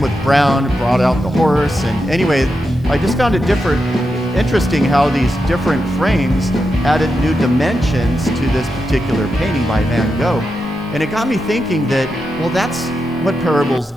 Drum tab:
CC |----------------|----------------|x---------------|----------------|
HH |o-o-o-o-o-o-o-o-|o-o-o-o-o-o-o---|--o-o-o-o-o-o-o-|o-o-o-o-o-o-o-o-|
SD |----o-------o---|----o-------o--o|----o-------o---|----o-------o---|
BD |o-----o---o---oo|o-----o---o---o-|o-o-----o-o-----|o-o-----o-o---o-|

CC |----------------|----------------|----------------|----------------|
HH |o-o-o-o-o-o-o-o-|o-o-o-o-o-o-o-o-|----------------|----------------|
SD |----o--o----o---|----o-------o---|----------------|----------------|
BD |--o-----o-o---o-|--o---o---o-----|----------------|----------------|